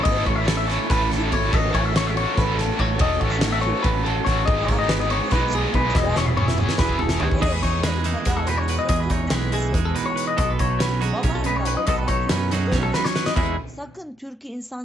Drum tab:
CC |--------------|x-------------|--------------|--------------|
RD |x-x-x-x-x-x-x-|--x-x-x-x-x-x-|x-x-x-x-x-x-x-|x-x-x-x-x-x-x-|
HH |--------------|--------------|--------------|--------------|
SD |----o-o-o-o---|----o---o-o---|----o-------o-|----o---o-----|
T1 |--------------|--------------|--------------|--------------|
T2 |--------------|--------------|--------------|--------------|
FT |--------------|--------------|--------------|--------------|
BD |o-o-----o---o-|o-o-----o---o-|o-o-----o---o-|o-o-----o---o-|

CC |--------------|x-------------|--------------|--------------|
RD |--------------|--------------|--------------|--------------|
HH |--------------|--x-x-x-x-x-x-|x-x-x-x-x-x-x-|x-x-x-x-x-x-x-|
SD |o-o--o-oo--o--|--o-o---o-----|----o---------|----o---------|
T1 |-o-o----------|--------------|--------------|--------------|
T2 |----o-o-------|--------------|--------------|--------------|
FT |----------o-o-|--------------|--------------|--------------|
BD |o-------oo---o|o-o-----o-----|o-o-----o-----|o-o-----o-----|

CC |--------------|x-------------|
RD |--------------|--------------|
HH |x-x-x-x-------|--------------|
SD |----o-o-o-oooo|--------------|
T1 |--------------|--------------|
T2 |--------------|--------------|
FT |--------------|--------------|
BD |o-o-----o-----|o-------------|